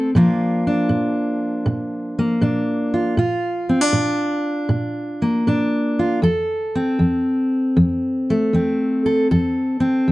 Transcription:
0, 0, Header, 1, 2, 480
1, 0, Start_track
1, 0, Tempo, 764331
1, 72, Time_signature, 4, 2, 24, 8
1, 6350, End_track
2, 0, Start_track
2, 0, Title_t, "Steel-string acoustic guitar"
2, 0, Program_c, 0, 25
2, 0, Note_on_c, 0, 60, 54
2, 78, Note_off_c, 0, 60, 0
2, 94, Note_on_c, 0, 46, 62
2, 100, Note_on_c, 0, 53, 52
2, 103, Note_on_c, 0, 58, 52
2, 107, Note_on_c, 0, 62, 53
2, 112, Note_on_c, 0, 65, 54
2, 418, Note_off_c, 0, 62, 0
2, 421, Note_on_c, 0, 62, 57
2, 531, Note_off_c, 0, 46, 0
2, 560, Note_on_c, 0, 46, 68
2, 1004, Note_off_c, 0, 46, 0
2, 1040, Note_on_c, 0, 46, 65
2, 1365, Note_off_c, 0, 58, 0
2, 1373, Note_on_c, 0, 58, 57
2, 1484, Note_off_c, 0, 46, 0
2, 1512, Note_off_c, 0, 62, 0
2, 1516, Note_on_c, 0, 46, 66
2, 1520, Note_on_c, 0, 62, 55
2, 1842, Note_off_c, 0, 65, 0
2, 1844, Note_on_c, 0, 65, 52
2, 1961, Note_off_c, 0, 46, 0
2, 1976, Note_off_c, 0, 62, 0
2, 1981, Note_off_c, 0, 58, 0
2, 1992, Note_on_c, 0, 46, 65
2, 1998, Note_off_c, 0, 65, 0
2, 2001, Note_on_c, 0, 65, 60
2, 2298, Note_off_c, 0, 53, 0
2, 2319, Note_on_c, 0, 60, 54
2, 2393, Note_off_c, 0, 60, 0
2, 2393, Note_on_c, 0, 62, 44
2, 2439, Note_off_c, 0, 46, 0
2, 2466, Note_on_c, 0, 46, 70
2, 2916, Note_off_c, 0, 46, 0
2, 2944, Note_on_c, 0, 46, 63
2, 3278, Note_on_c, 0, 58, 55
2, 3396, Note_off_c, 0, 46, 0
2, 3431, Note_off_c, 0, 62, 0
2, 3435, Note_on_c, 0, 46, 67
2, 3440, Note_on_c, 0, 62, 58
2, 3761, Note_off_c, 0, 65, 0
2, 3764, Note_on_c, 0, 65, 51
2, 3881, Note_off_c, 0, 46, 0
2, 3894, Note_off_c, 0, 58, 0
2, 3895, Note_off_c, 0, 62, 0
2, 3906, Note_on_c, 0, 41, 66
2, 3912, Note_off_c, 0, 65, 0
2, 3915, Note_on_c, 0, 69, 63
2, 4242, Note_on_c, 0, 60, 58
2, 4357, Note_off_c, 0, 41, 0
2, 4390, Note_on_c, 0, 41, 65
2, 4839, Note_off_c, 0, 41, 0
2, 4877, Note_on_c, 0, 41, 73
2, 5213, Note_on_c, 0, 57, 57
2, 5322, Note_off_c, 0, 41, 0
2, 5358, Note_on_c, 0, 41, 64
2, 5363, Note_off_c, 0, 60, 0
2, 5366, Note_on_c, 0, 60, 56
2, 5675, Note_off_c, 0, 69, 0
2, 5688, Note_on_c, 0, 69, 51
2, 5803, Note_off_c, 0, 41, 0
2, 5820, Note_off_c, 0, 69, 0
2, 5822, Note_off_c, 0, 57, 0
2, 5847, Note_on_c, 0, 41, 61
2, 5847, Note_on_c, 0, 69, 58
2, 6153, Note_off_c, 0, 60, 0
2, 6156, Note_on_c, 0, 60, 59
2, 6288, Note_off_c, 0, 41, 0
2, 6328, Note_on_c, 0, 41, 65
2, 6350, Note_off_c, 0, 41, 0
2, 6350, Note_off_c, 0, 60, 0
2, 6350, Note_off_c, 0, 69, 0
2, 6350, End_track
0, 0, End_of_file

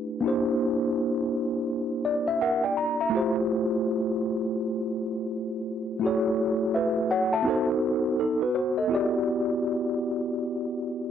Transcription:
0, 0, Header, 1, 2, 480
1, 0, Start_track
1, 0, Key_signature, 1, "minor"
1, 0, Tempo, 722892
1, 165, Time_signature, 4, 2, 24, 8
1, 7375, End_track
2, 0, Start_track
2, 0, Title_t, "Tine electric piano"
2, 0, Program_c, 0, 4
2, 0, Note_on_c, 0, 57, 71
2, 0, Note_on_c, 0, 62, 74
2, 0, Note_on_c, 0, 64, 67
2, 0, Note_on_c, 0, 67, 64
2, 0, Note_on_c, 0, 71, 88
2, 124, Note_off_c, 0, 57, 0
2, 130, Note_off_c, 0, 62, 0
2, 136, Note_off_c, 0, 64, 0
2, 137, Note_on_c, 0, 58, 76
2, 142, Note_off_c, 0, 67, 0
2, 147, Note_off_c, 0, 71, 0
2, 147, Note_on_c, 0, 62, 70
2, 160, Note_on_c, 0, 64, 74
2, 172, Note_on_c, 0, 67, 68
2, 183, Note_on_c, 0, 72, 82
2, 1361, Note_on_c, 0, 74, 73
2, 1503, Note_off_c, 0, 74, 0
2, 1512, Note_on_c, 0, 76, 74
2, 1588, Note_off_c, 0, 72, 0
2, 1594, Note_off_c, 0, 76, 0
2, 1602, Note_on_c, 0, 76, 60
2, 1603, Note_on_c, 0, 78, 67
2, 1608, Note_on_c, 0, 70, 54
2, 1744, Note_off_c, 0, 78, 0
2, 1746, Note_off_c, 0, 76, 0
2, 1749, Note_off_c, 0, 70, 0
2, 1751, Note_on_c, 0, 79, 69
2, 1754, Note_on_c, 0, 74, 58
2, 1837, Note_off_c, 0, 79, 0
2, 1840, Note_on_c, 0, 82, 70
2, 1983, Note_off_c, 0, 74, 0
2, 1987, Note_off_c, 0, 82, 0
2, 1995, Note_on_c, 0, 82, 62
2, 1997, Note_on_c, 0, 76, 57
2, 2045, Note_off_c, 0, 58, 0
2, 2049, Note_off_c, 0, 62, 0
2, 2056, Note_off_c, 0, 64, 0
2, 2056, Note_on_c, 0, 57, 77
2, 2062, Note_off_c, 0, 67, 0
2, 2066, Note_on_c, 0, 64, 68
2, 2079, Note_on_c, 0, 65, 68
2, 2092, Note_on_c, 0, 67, 72
2, 2103, Note_on_c, 0, 72, 81
2, 2223, Note_off_c, 0, 82, 0
2, 2224, Note_off_c, 0, 76, 0
2, 3964, Note_off_c, 0, 57, 0
2, 3969, Note_off_c, 0, 64, 0
2, 3976, Note_off_c, 0, 65, 0
2, 3981, Note_on_c, 0, 57, 74
2, 3982, Note_off_c, 0, 67, 0
2, 3987, Note_off_c, 0, 72, 0
2, 3993, Note_on_c, 0, 64, 64
2, 4005, Note_on_c, 0, 66, 69
2, 4016, Note_on_c, 0, 68, 65
2, 4027, Note_on_c, 0, 73, 81
2, 4478, Note_on_c, 0, 76, 62
2, 4487, Note_off_c, 0, 73, 0
2, 4487, Note_on_c, 0, 71, 54
2, 4710, Note_off_c, 0, 76, 0
2, 4714, Note_off_c, 0, 71, 0
2, 4720, Note_on_c, 0, 78, 76
2, 4723, Note_on_c, 0, 73, 60
2, 4865, Note_off_c, 0, 78, 0
2, 4866, Note_on_c, 0, 81, 73
2, 4867, Note_off_c, 0, 73, 0
2, 4870, Note_on_c, 0, 76, 60
2, 4930, Note_on_c, 0, 59, 77
2, 4934, Note_off_c, 0, 57, 0
2, 4940, Note_off_c, 0, 64, 0
2, 4944, Note_on_c, 0, 63, 72
2, 4946, Note_off_c, 0, 66, 0
2, 4952, Note_off_c, 0, 68, 0
2, 4956, Note_on_c, 0, 66, 76
2, 4966, Note_on_c, 0, 69, 74
2, 4978, Note_on_c, 0, 72, 80
2, 5098, Note_off_c, 0, 81, 0
2, 5100, Note_off_c, 0, 76, 0
2, 5425, Note_off_c, 0, 63, 0
2, 5431, Note_off_c, 0, 66, 0
2, 5434, Note_off_c, 0, 69, 0
2, 5442, Note_off_c, 0, 72, 0
2, 5442, Note_on_c, 0, 69, 63
2, 5446, Note_on_c, 0, 63, 53
2, 5586, Note_off_c, 0, 69, 0
2, 5588, Note_off_c, 0, 63, 0
2, 5590, Note_on_c, 0, 71, 68
2, 5593, Note_on_c, 0, 66, 58
2, 5671, Note_off_c, 0, 66, 0
2, 5675, Note_on_c, 0, 72, 67
2, 5678, Note_off_c, 0, 71, 0
2, 5679, Note_on_c, 0, 66, 55
2, 5822, Note_off_c, 0, 72, 0
2, 5825, Note_off_c, 0, 66, 0
2, 5827, Note_on_c, 0, 75, 65
2, 5832, Note_on_c, 0, 69, 54
2, 5886, Note_off_c, 0, 59, 0
2, 5894, Note_on_c, 0, 59, 78
2, 5906, Note_on_c, 0, 64, 69
2, 5916, Note_on_c, 0, 66, 74
2, 5930, Note_on_c, 0, 67, 71
2, 5940, Note_on_c, 0, 74, 82
2, 6059, Note_off_c, 0, 75, 0
2, 6061, Note_off_c, 0, 69, 0
2, 7375, Note_off_c, 0, 59, 0
2, 7375, Note_off_c, 0, 64, 0
2, 7375, Note_off_c, 0, 66, 0
2, 7375, Note_off_c, 0, 67, 0
2, 7375, Note_off_c, 0, 74, 0
2, 7375, End_track
0, 0, End_of_file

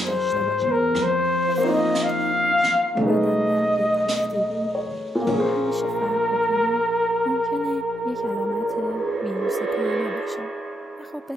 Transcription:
0, 0, Header, 1, 7, 480
1, 0, Start_track
1, 0, Key_signature, -5, "minor"
1, 0, Tempo, 975610
1, 465, Time_signature, 4, 2, 24, 8
1, 954, Tempo, 1045296
1, 1434, Tempo, 1107011
1, 1914, Tempo, 1185771
1, 2394, Tempo, 1219512
1, 4786, End_track
2, 0, Start_track
2, 0, Title_t, "Flugelhorn"
2, 0, Program_c, 0, 56
2, 23, Note_on_c, 0, 72, 76
2, 352, Note_on_c, 0, 70, 83
2, 359, Note_off_c, 0, 72, 0
2, 506, Note_on_c, 0, 72, 72
2, 514, Note_off_c, 0, 70, 0
2, 834, Note_on_c, 0, 75, 79
2, 842, Note_off_c, 0, 72, 0
2, 996, Note_on_c, 0, 77, 100
2, 1003, Note_off_c, 0, 75, 0
2, 1454, Note_off_c, 0, 77, 0
2, 1479, Note_on_c, 0, 75, 75
2, 2242, Note_off_c, 0, 75, 0
2, 2416, Note_on_c, 0, 70, 66
2, 3945, Note_off_c, 0, 70, 0
2, 4786, End_track
3, 0, Start_track
3, 0, Title_t, "Grand piano"
3, 0, Program_c, 1, 0
3, 0, Control_c, 1, 64, 127
3, 0, Note_on_c, 1, 56, 39
3, 0, Note_on_c, 1, 61, 39
3, 0, Note_on_c, 1, 64, 41
3, 0, Note_on_c, 1, 66, 39
3, 0, Note_on_c, 1, 70, 46
3, 463, Note_off_c, 1, 56, 0
3, 469, Note_off_c, 1, 61, 0
3, 469, Note_off_c, 1, 64, 0
3, 472, Control_c, 1, 64, 0
3, 475, Note_off_c, 1, 66, 0
3, 477, Note_off_c, 1, 70, 0
3, 558, Control_c, 1, 64, 127
3, 775, Note_on_c, 1, 58, 47
3, 787, Note_on_c, 1, 60, 46
3, 802, Note_on_c, 1, 63, 47
3, 812, Note_on_c, 1, 65, 46
3, 828, Note_on_c, 1, 72, 55
3, 1416, Note_on_c, 1, 57, 39
3, 1425, Note_off_c, 1, 58, 0
3, 1428, Note_on_c, 1, 61, 42
3, 1431, Note_off_c, 1, 60, 0
3, 1437, Note_off_c, 1, 63, 0
3, 1440, Control_c, 1, 64, 0
3, 1442, Note_off_c, 1, 65, 0
3, 1444, Note_on_c, 1, 63, 39
3, 1449, Note_off_c, 1, 72, 0
3, 1456, Note_on_c, 1, 68, 39
3, 1468, Note_on_c, 1, 71, 45
3, 1513, Control_c, 1, 64, 127
3, 1923, Note_on_c, 1, 75, 36
3, 2180, Note_on_c, 1, 73, 42
3, 2303, Note_off_c, 1, 75, 0
3, 2343, Note_on_c, 1, 46, 51
3, 2370, Note_on_c, 1, 58, 46
3, 2387, Note_off_c, 1, 57, 0
3, 2392, Note_off_c, 1, 61, 0
3, 2399, Note_off_c, 1, 63, 0
3, 2399, Note_on_c, 1, 61, 47
3, 2400, Control_c, 1, 64, 0
3, 2404, Note_off_c, 1, 68, 0
3, 2410, Note_off_c, 1, 71, 0
3, 2417, Note_on_c, 1, 68, 40
3, 2442, Note_on_c, 1, 72, 56
3, 2456, Control_c, 1, 64, 127
3, 2515, Note_off_c, 1, 73, 0
3, 3889, Note_off_c, 1, 46, 0
3, 3915, Note_off_c, 1, 58, 0
3, 3944, Note_off_c, 1, 61, 0
3, 3962, Note_off_c, 1, 68, 0
3, 3987, Note_off_c, 1, 72, 0
3, 4786, End_track
4, 0, Start_track
4, 0, Title_t, "Upright bass"
4, 0, Program_c, 2, 32
4, 0, Note_on_c, 2, 42, 74
4, 129, Note_off_c, 2, 42, 0
4, 157, Note_on_c, 2, 44, 52
4, 300, Note_off_c, 2, 44, 0
4, 303, Note_on_c, 2, 40, 57
4, 452, Note_off_c, 2, 40, 0
4, 465, Note_on_c, 2, 41, 76
4, 1260, Note_off_c, 2, 41, 0
4, 1427, Note_on_c, 2, 35, 70
4, 2218, Note_off_c, 2, 35, 0
4, 2391, Note_on_c, 2, 34, 74
4, 3920, Note_off_c, 2, 34, 0
4, 4786, End_track
5, 0, Start_track
5, 0, Title_t, "Cymbal swell"
5, 2718, Note_on_c, 9, 59, 40
5, 4219, Note_off_c, 9, 59, 0
5, 4786, End_track
6, 0, Start_track
6, 0, Title_t, "Muted upright bass strokes"
6, 1281, Note_on_c, 9, 29, 34
6, 1327, Note_off_c, 9, 29, 0
6, 2235, Note_on_c, 9, 29, 28
6, 2275, Note_off_c, 9, 29, 0
6, 4786, End_track
7, 0, Start_track
7, 0, Title_t, "Drums"
7, 468, Note_on_c, 9, 25, 32
7, 468, Note_on_c, 9, 38, 25
7, 517, Note_off_c, 9, 38, 0
7, 958, Note_on_c, 9, 38, 41
7, 958, Note_on_c, 9, 44, 51
7, 1004, Note_off_c, 9, 38, 0
7, 1004, Note_off_c, 9, 44, 0
7, 1273, Note_on_c, 9, 38, 24
7, 1319, Note_off_c, 9, 38, 0
7, 1432, Note_off_c, 9, 25, 0
7, 1432, Note_on_c, 9, 25, 30
7, 1910, Note_on_c, 9, 38, 37
7, 1910, Note_on_c, 9, 44, 51
7, 1951, Note_off_c, 9, 38, 0
7, 1951, Note_off_c, 9, 44, 0
7, 2390, Note_on_c, 9, 36, 42
7, 2390, Note_on_c, 9, 51, 49
7, 2430, Note_off_c, 9, 36, 0
7, 2430, Note_off_c, 9, 51, 0
7, 2783, Note_off_c, 9, 25, 0
7, 4786, End_track
0, 0, End_of_file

